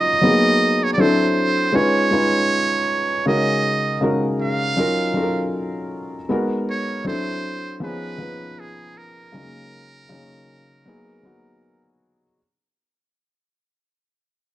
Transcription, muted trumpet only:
Already playing: D#5
0.83 C#5
0.93 D5
1.00 C5
1.76 C#5
3.27 D#5
4.42 F5
6.70 C#5
7.08 C5
7.84 B4
8.60 G#4
8.97 A#4

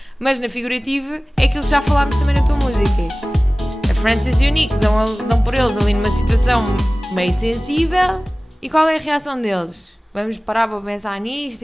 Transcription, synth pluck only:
1.38 F#5
1.75 G#5
2.12 B5
2.36 A5
2.85 G#5
3.10 F#5
5.31 F#5
5.69 G#5
6.05 B5
6.54 C#6
6.78 B5
7.03 G#5
7.28 F#5

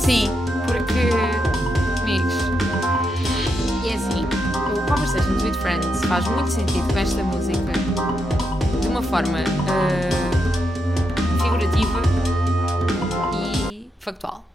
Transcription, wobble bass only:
0.04 F2
0.89 D#2
1.75 F2
2.61 F2
3.46 C2
4.32 A#1
5.18 C2
6.04 D#2
6.89 C2
7.75 A#1
8.34 A1
8.61 C2
9.47 G1
10.32 F2
11.18 D#2
11.78 D2
12.04 F2
12.89 A1

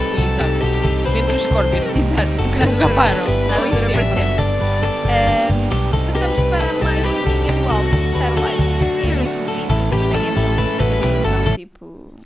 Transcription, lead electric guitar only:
Already playing: A4
0.61 G4
1.05 C5
2.61 B4
3.27 B4
3.49 D5
3.94 E5
4.39 D5
4.84 D5
6.16 B4
6.82 A4
7.04 G4
7.70 F#4
9.93 G4
10.14 A4
10.59 A4
10.80 B4
11.25 A4

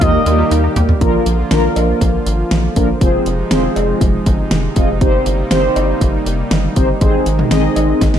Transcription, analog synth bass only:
0.01 D#2
0.26 D#2
0.51 D#2
0.76 D#2
1.01 A#1
1.26 A#1
1.51 A#1
1.76 A#1
2.01 A#1
2.26 G#1
2.51 A#1
2.76 A#1
3.01 F1
3.26 F1
3.51 F1
3.76 F1
4.01 F1
4.26 G1
4.51 F1
4.76 F1
5.01 G1
5.26 G1
5.51 G1
5.76 G1
6.01 G1
6.26 F1
6.51 G1
6.77 G1
7.01 G#1
7.26 G#1
7.51 G#1
7.76 G#1
8.01 G#1

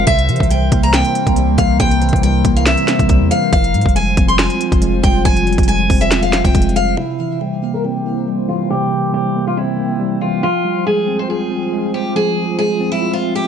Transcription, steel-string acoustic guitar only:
0.07 E5
0.51 G5
0.83 A#5
0.94 G5
1.58 F5
1.80 G5
2.23 G5
2.56 F5
2.66 E5
3.31 F5
3.53 F5
3.96 G#5
4.28 C6
4.39 G#5
5.03 G5
5.25 G#5
5.68 G#5
6.01 E5
6.23 F5
6.45 G5
6.76 F5
6.97 E4
7.41 G4
7.74 A#4
7.85 G4
8.48 F4
8.70 G4
9.14 G4
9.47 F4
9.57 E4
10.21 F4
10.43 F4
10.87 G#4
11.19 C5
11.30 G#4
11.94 G4
12.16 G#4
12.59 G#4
12.92 E4
13.13 F4
13.35 G4

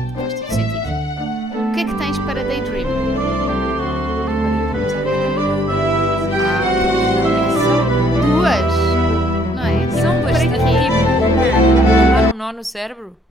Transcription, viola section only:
0.18 B3 D4
0.52 C4 E4
1.20 A3 D4
1.54 A3 D4
1.88 D3 G4
2.84 E3 A4
3.80 D3
4.74 G4
5.69 E3
6.62 G4
7.57 E3 G4
7.89 E3 G4
8.22 F#3 A4
8.56 G3 G4
8.91 B3
9.08 A3
9.26 G3
9.43 F#3
9.60 G3 E4
9.77 B3 G4
9.93 G3 E4
10.09 B3 G4
10.25 G3 E4
10.42 B3 G4
10.57 A3 E4
10.73 C4
10.89 A3 E4
11.06 C4
11.21 A3 E4
11.36 C4
11.52 A3 E4
11.84 A3 E4
12.17 A3 E4

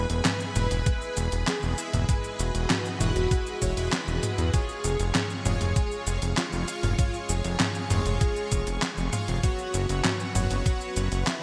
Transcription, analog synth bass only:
0.10 E1
0.56 E1
0.71 E1
1.17 E1
1.32 E1
1.63 E1
1.94 E1
2.39 E1
2.55 E1
3.00 E1
3.16 E1
3.62 E1
3.77 E1
4.08 E1
4.38 E2
4.84 F1
5.00 F1
5.46 F1
5.61 F1
6.07 F1
6.22 F1
6.53 F1
6.83 F1
7.29 F1
7.45 F1
7.90 F1
8.06 F1
8.52 F1
8.67 F1
8.97 F1
9.28 F1
9.74 F#1
9.89 F#1
10.35 F#1
10.51 F#1
10.96 F#1
11.12 F#1

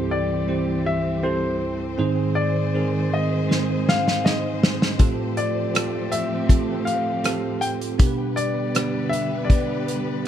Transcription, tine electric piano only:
Already playing: C2 G2 C4 E4 G4 A4 C5
0.48 C4 E4 G4 C5
1.23 C4 E4 G4 A4
1.98 G#2 D#3 C4 D#4 G#4 C5
2.74 C4 D#4 G#4 A#4
3.49 C4 D#4 G#4 C5
4.24 C4 D#4 G#4 D#5
4.99 A2 A3 C4 F4 G4 A4
5.74 C4 F4 G4 A4
6.48 C4 F4 G4 A4
7.24 C4 F4 G4 A4
7.98 B2 B3 D4 G4 A#4
8.07 B4
8.74 B3 D4 G4 D5
9.50 B3 D4 G4 B4

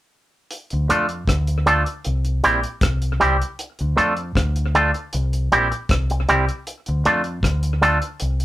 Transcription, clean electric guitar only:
0.89 A3 D4 F4 A4
1.66 A3 D4 F4 A4
2.44 G3 C4 E4 G4
3.20 G3 C4 E4 G4
3.97 A3 D4 F4 A4
4.75 A3 D4 F4 A4
5.52 G3 C4 E4 G4
5.71 muted clean electric guitar stroke
6.11 muted clean electric guitar stroke
6.29 G3 C4 E4 G4
7.06 A3 D4 F4 A4
7.82 A3 D4 F4 A4

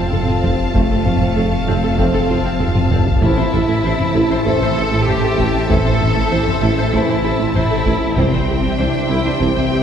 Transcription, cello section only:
Already playing: C4
0.74 A3
1.98 C4
3.23 E4
4.47 A4
5.08 G4
5.70 A4
6.94 E4
7.56 E4
8.17 C4
8.79 D4
9.10 E4
9.26 D4
9.41 C4

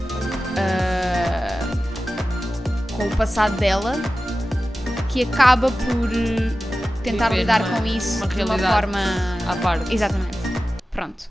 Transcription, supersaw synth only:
0.10 A3 C4 F4 C5 D#5
0.21 A3 C4 F4 C5 G5
0.44 A3 C4 F4 C5 G5
0.79 A#3 D4 F4 D5 F5
1.14 A#3 D4 F4 D5 A#5
1.61 A#3 D4 F4 D5 F5
2.07 A#3 D4 F4 D5 G5
2.31 A#3 D4 F4 D5 F5
2.65 A#3 D4 F4 D5 F5
3.00 A#3 D4 F4 D5 A#5
3.47 A#3 D4 F4 D5 F5
3.93 A#3 D4 F4 D5 G5
4.17 A#3 D4 F4 D5 F5
4.51 A#3 D4 G4 D5 G5
4.86 A#3 D4 G4 D5 A#5
5.33 A#3 D4 G4 D5 F5
5.79 A#3 D4 G4 D5 A5
6.03 A#3 D4 G4 D5 F5
6.37 A#3 D4 G4 D5 G5
6.72 A#3 D4 G4 D5 A#5
7.19 A#3 D4 G4 D5 F5
7.54 A#3 D4 G4 D5 F5
7.65 A#3 D4 G4 D5 A5
7.89 A#3 D4 G4 D5 A5
8.24 A#3 D4 F4 D5 F5
8.58 A#3 D4 F4 D5 A#5
9.05 A#3 D4 F4 D5 F5
9.51 A#3 D4 F4 D5 G5
9.75 A#3 D4 F4 D5 F5
10.10 A#3 D4 F4 D5 F5
10.44 A#3 D4 F4 D5 A#5

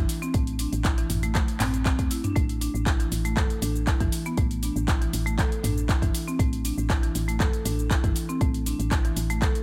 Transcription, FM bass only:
0.34 A1
0.72 A1
1.10 A1
1.60 A1
1.99 E2
2.36 A1
2.74 A1
3.11 A1
3.62 A1
4.00 G1
4.37 A1
4.76 A1
5.13 A1
5.63 A1
6.02 G1
6.39 A1
6.78 A1
7.15 A1
7.65 A1
8.04 G1
8.41 A1
8.79 A1
9.16 A1

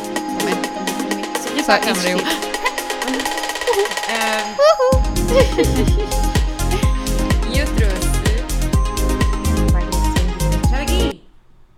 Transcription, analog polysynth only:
Already playing: G#3 C4 D#4 F4 C5
0.16 D#4 F4 C5
0.52 G#3 C4 D#4 F4 C5
1.11 G#3 C4 D#4 F4 C5
1.47 G#3 C4 D#4 F4 C5
1.95 G#3 C4 D#4 F4 C5
2.07 G#3 C4 D#4 F4
2.42 G#3 C4 D#4 F4 C5
2.54 G#3 C4 D#4
2.90 G#3 C4 D#4 F4 C5
3.26 G#3 C4 D#4 F4 C5
3.49 G#3
3.73 G#3 F4 C5
3.97 G#3 C4 D#4 F4 C5
4.21 G#3 C4 D#4 F4 C5
4.92 G#3 C4 D#4 F4 C5
5.28 G#3 C4 D#4 F4 C5
6.83 G#3 C4 D#4 F4 C5
7.19 G#3 C4 D#4 F4 C5
8.73 G#2 G#3 C4 D#4 G4 C5
9.09 G#2 G#3 C4 D#4 G4 C5
10.64 A#2 A#3 C#4 F4 G#4 C#5
11.00 A#2 A#3 C#4 F4 G#4 C#5

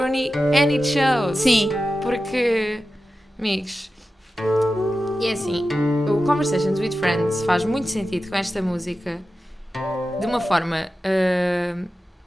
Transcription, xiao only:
0.02 C5
0.35 D5
0.70 C5
0.96 A4
1.04 G4
1.38 A4
1.73 G4 A4
4.42 A4
4.74 G4
5.42 F4 G4
5.74 D4 F4
6.07 F4
6.40 A4
6.73 G4
7.05 A4
9.81 C5 D5
9.94 C5
10.13 D5
10.22 F5
10.29 D5
10.35 F5
10.44 D5

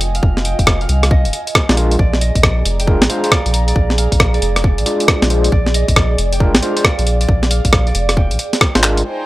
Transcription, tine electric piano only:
1.69 G#3 D#4 F4 D5
1.77 G#3 D4 F4 A#4
2.87 G#3 D4 F4 A#4
3.10 G#3 D4 F4 C5
3.24 G#3 D4 F4 C5
4.86 G#3 D4 F4 D5
5.30 G#3 D4 F4 C5
6.40 G#3 D4 F4 A#4
6.62 G#3 D4 F4 C5
6.76 G#3 D4 F4 C5
8.75 G#3 D4 F4 C5
8.83 G#3 D4 F4 A#4

